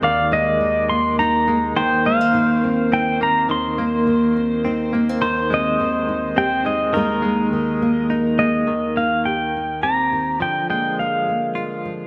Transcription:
<<
  \new Staff \with { instrumentName = "Pedal steel guitar" } { \time 3/4 \key ees \major \tempo 4 = 104 f''8 ees''4 c'''8 bes''4 | g''8 f''4. g''8 bes''8 | c'''2 r4 | r8 ees''4. g''8 ees''8~ |
ees''2 r8 ees''8~ | ees''8 f''8 g''4 bes''4 | g''8 g''8 f''4. r8 | }
  \new Staff \with { instrumentName = "Pedal steel guitar" } { \time 3/4 \key ees \major d''2~ d''8 r8 | c''2.~ | c''2. | c''2. |
bes'2~ bes'8 r8 | r2. | r2. | }
  \new Staff \with { instrumentName = "Nylon-string guitar" } { \time 3/4 \key ees \major << { r8 aes4 bes8 ees'8 bes8~ | bes8 aes16 bes8. c'8 ees'8 c'8 | r8 bes4 c'8 ees'8 bes16 c'16 | r8 c'4 ees'8 g'8 ees'8 |
<ees aes bes ees'>8 aes4 bes8 ees'8 bes8~ | bes8 ees'8 g'8 ees'8 c'4 | r8 bes8 aes'8 bes8 aes4 | } \\ { <ees, ees>4 ees2 | ees,4 ees2 | ees,4 ees2 | ees,4 ees2 |
ees,4 ees2 | ees,2~ ees,8 ees8 | d2~ d8 f8 | } >> }
  \new Staff \with { instrumentName = "Clean electric guitar" } { \clef bass \time 3/4 \key ees \major ees8 aes4. ees'8 aes8 | ees8 bes4. c'8 bes8 | ees8 bes4. c'8 bes8 | ees8 aes4. c'8 aes8 |
ees8 aes4. ees'8 aes8 | ees8 bes4. g'4 | f8 aes4. f'4 | }
>>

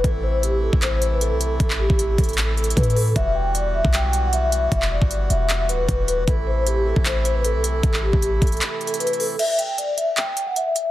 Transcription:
<<
  \new Staff \with { instrumentName = "Vibraphone" } { \time 4/4 \key a \dorian \tempo 4 = 154 a'8 c''8 g'8 a'8 c''8. b'16 a'4 | a'8 g'4 a'4 a'8 b'8 a'8 | e''8 g''8 d''8 e''8 g''8. fis''16 e''4 | e''8 d''4 e''4 b'4 b'8 |
a'8 c''8 g'8 a'8 c''8. b'16 a'4 | a'8 g'4 a'4 a'8 b'8 a'8 | e''8 g''8 d''8 e''8 g''8. fis''16 e''4 | }
  \new Staff \with { instrumentName = "Accordion" } { \time 4/4 \key a \dorian << { <a e'>1~ | <a e'>1 | <g b fis'>1~ | <g b fis'>1 |
<e a e'>1~ | <e a e'>1 | r1 | } \\ { <c e>1~ | <c e>1~ | <c e>1~ | <c e>1 |
c1~ | c1 | r1 | } >> }
  \new Staff \with { instrumentName = "808-style bass" } { \clef bass \time 4/4 \key a \dorian a,,4.~ a,,16 a,,4. b,,8. | a,,8. a,,8. a,,4. a,4 | e,,4.~ e,,16 b,,2~ b,,16 | e,,8. g,,8. e,,4 d,,16 e,,16 e,,8 d,,16 e,,16 |
a,,4.~ a,,16 a,,4. b,,8. | a,,8. a,,8. a,,8 r2 | r1 | }
  \new DrumStaff \with { instrumentName = "Drums" } \drummode { \time 4/4 <hh bd>4 hh8. bd16 <hc hh>8 hh8 hh8 hh8 | <hh bd>16 hc8 bd16 hh8 <hh bd>32 hh32 hh32 hh32 \tuplet 3/2 { <hc hh>16 r16 r16 hh16 hh16 hh16 <hh bd>16 hh16 hh16 hho16 r16 r16 } | <hh bd>4 hh8. bd16 <hc hh>8 hh8 hh8 hh8 | <hh bd>16 hc8 bd16 hh8 hh8 <hc hh>8 hh8 <hh bd>8 hh8 |
<hh bd>4 hh8. bd16 <hc hh>8 hh8 hh8 hh8 | <hh bd>16 hc8 bd16 hh8 <hh bd>32 hh32 hh32 hh32 \tuplet 3/2 { <hc hh>16 r16 r16 hh16 hh16 hh16 hh16 hh16 hh16 hho16 r16 r16 } | <cymc hh>8 hh8 hh8 hh8 <hc hh>8 hh8 hh8 hh8 | }
>>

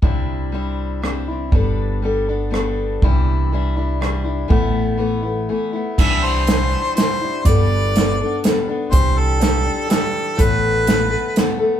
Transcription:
<<
  \new Staff \with { instrumentName = "Harmonica" } { \time 3/4 \key c \major \tempo 4 = 122 r2. | r2. | r2. | r2. |
e''8 c''4. c''4 | d''2 r4 | c''8 a'4. a'4 | b'2 r4 | }
  \new Staff \with { instrumentName = "Steel-string acoustic guitar" } { \time 3/4 \key c \major <c g c' d' e'>4 <g c' d' e'>4 <g c' d' e'>8 <c' d' e'>8 | <g b d' a'>4 <g b d' a'>8 <b d' a'>8 <g b d' a'>4 | <c e g d' e'>4 <e g d' e'>8 <g d' e'>8 <e g d' e'>8 <g d' e'>8 | <a, e a b e'>4 <e a b e'>8 <a b e'>8 <e a b e'>8 <a b e'>8 |
<c e g d' e'>4 <e g d' e'>4 <e g d' e'>8 <g d' e'>8 | <g b d' a'>4 <g b d' a'>8 <b d' a'>8 <g b d' a'>8 <b d' a'>8 | <c e g d' g'>4 <e g d' g'>8 <g d' g'>8 <e g d' g'>4 | <a, e a b a'>4 <e a b a'>8 <a b a'>8 <e a b a'>8 <a b a'>8 | }
  \new Staff \with { instrumentName = "Upright bass" } { \clef bass \time 3/4 \key c \major c,2. | g,,2. | c,2. | a,,2 r4 |
c,2 r4 | g,,2 r4 | c,2 r4 | a,,2 r4 | }
  \new DrumStaff \with { instrumentName = "Drums" } \drummode { \time 3/4 bd4 r4 ss4 | bd4 r4 ss4 | bd4 r4 ss4 | bd4 r4 r4 |
<cymc bd>4 <hh sn>4 <hh sn>4 | <hh bd>4 <hh sn>4 <hh sn>4 | <hh bd>4 <hh sn>4 <hh sn>4 | <hh bd>4 <hh sn>4 <hh sn>4 | }
>>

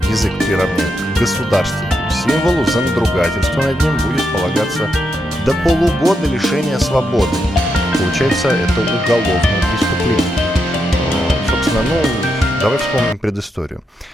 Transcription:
<<
  \new Staff \with { instrumentName = "Clean electric guitar" } { \time 5/4 \key f \mixolydian \tempo 4 = 160 bes'4 g'8 bes'8 a'4 bes'8 c''8 d''4 | f''8 c''8 ees''4 c''8 bes'8 ees''4 d''8 c''8 | bes'4 g'8 bes'8 a'4 bes'8 c''8 d''4 | f''8 c''8 d''4 bes'8 a'8 d''4 c''8 bes'8 |
f''8 c''8 ees''4 c''4 r8 ees''4 f''8 | ees''8 c''4 a'8 c''8 ees''8 c''8 d''8 c''8 ees''8 | ees''8 bes'8 d''4 bes'4 r8 d''4 ees''8 | }
  \new Staff \with { instrumentName = "Clean electric guitar" } { \time 5/4 \key f \mixolydian bes'4 d''4 c''4 bes'4 g'4 | a'4 bes'4 bes'4. bes'4 c''8 | bes'4 d''4 c''8 bes'8 g'4. a'8 | g'1 r4 |
r8 bes'8 c''4 ees''8 g''8 f''4 ees''4 | d''8 c''8 c''2. r4 | r8 bes'8 c''4 ees''8 g''8 f''4 ees''4 | }
  \new Staff \with { instrumentName = "Clean electric guitar" } { \time 5/4 \key f \mixolydian << { <bes f'>8 d'16 f'16 bes4 d'16 f'8. f'8 d'16 f'16 <bes f'>8 d'16 f'16 | <bes ees' f'>8 ees'8 bes4 ees'4 f'8 ees'8 <bes ees' f'>8 ees'8 | <d' g'>8 g'8 d'4 g'4 d'8 d'8 d'8 g'8 | <bes f'>8 f'8 bes4 f'4 f'8 f'8 <bes f' bes'>8 d'16 f'16 |
<f ees' g' a'>8 a'8 ees'4 a'8 ees'4 g'8 ees'8 a'8 | ees'8 a'8 ees'4 a'8 ees'4 g'8 ees'8 a'8 | bes8 f'16 g'16 bes4 g'8 bes4 ees'8 bes8 g'8 | } \\ { g,4. g4 d4. g,4 | f,4. f4 c4. f,4 | ees4. g4 bes,4. ees4 | g,4. g4 d4. g,4 |
f,4. f4. c4 f,4 | f,4. f4. c4 f,4 | c4. g4. g,4 c4 | } >> }
  \new Staff \with { instrumentName = "Overdriven electric guitar" } { \time 5/4 \key f \mixolydian r1 r4 | r1 r4 | r1 r4 | r1 r4 |
<f, c ees a c' f'>8 <ees a c' f'>8 <ees a c' f'>8 <ees a c' f'>4 <ees a c' f'>8 <f, c ees a c' f'>4 <f, c ees a c' f'>8 <ees a c' f'>8 | <f, c ees a c' f'>8 <ees a c' f'>8 <ees a c' f'>8 <ees a c' f'>4 <ees a c' f'>8 <f, c ees a c' f'>4 <f, c ees a c' f'>8 <ees a c' f'>8 | <c g c' ees'>8 <g c' ees'>8 <c g c' ees'>8 <g c' ees'>4 <g c' ees'>8 <c g c' ees'>4 <c g c' ees'>8 <g c' ees'>8 | }
  \new Staff \with { instrumentName = "Picked electric bass" } { \clef bass \time 5/4 \key f \mixolydian g,,4 g,,8. f,8 r16 g,4 g,,16 g,,8. g,,8 | f,,8 c,16 r16 d,8 f,,8 f,,16 r16 f,8 a,,8 f,,8. ees,16 f,,8 | ees,4 ees,8. c8 r16 ees4 ees,16 ees,8. f,8 | g,8 d,16 r16 f8 g,8 g,16 r16 g8 c8 g,8. f,16 g,8 |
f,16 c,16 f,8 ees,8. a,16 f,16 r16 f8 f8 r4 ees,8 | a,16 f16 a,16 r16 f,8. f,16 f,16 r16 f,16 r16 f8 f,8. c,16 g,16 r16 | c,16 g,16 c,8 bes,,8. ees,16 c,16 r16 c8 c8 r4 a,,8 | }
  \new DrumStaff \with { instrumentName = "Drums" } \drummode { \time 5/4 <hh bd>8 <hh bd>8 <hh sn>8 hh8 <hh sn>8 <hh sn>8 <hh bd>8 hh8 hh8 hh8 | <hh bd>8 <hh bd sn>8 <hh sn>8 <hh bd>8 <hh sn>8 hh8 <hh bd>8 <hh sn>8 <hh bd>8 hh8 | <hh bd>8 <hh bd sn>8 <hh sn>8 <hh sn>8 <hh sn>8 hh8 <hh bd>8 hh8 <hh sn>8 hh8 | <hh bd>8 <hh bd>8 <hh sn>8 <hh bd>8 <hh sn>8 <hh sn>8 \tuplet 3/2 { <bd sn>8 bd8 r8 <bd sn>8 sn8 bd8 } |
<cymc bd>8 <bd cymr sn>8 <cymr sn>8 cymr8 <cymr sn>8 cymr8 <bd cymr sn>8 cymr8 <cymr sn>8 <cymr sn>8 | <bd cymr>8 <bd cymr sn>8 <cymr sn>8 <cymr sn>8 <cymr sn>8 <bd cymr>8 <bd cymr>8 cymr8 <bd cymr>8 <cymr sn>8 | <bd cymr>8 <bd cymr>8 <cymr sn>8 <cymr sn>8 <cymr sn>8 <cymr sn>8 <bd cymr sn>8 cymr8 <cymr sn>8 cymr8 | }
>>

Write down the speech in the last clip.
Язык приравняют к государственному символу, за надругательство над ним будет полагаться до полугода лишения свободы. Получается, это уголовное преступление. Собственно, ну, давай вспомним предысторию.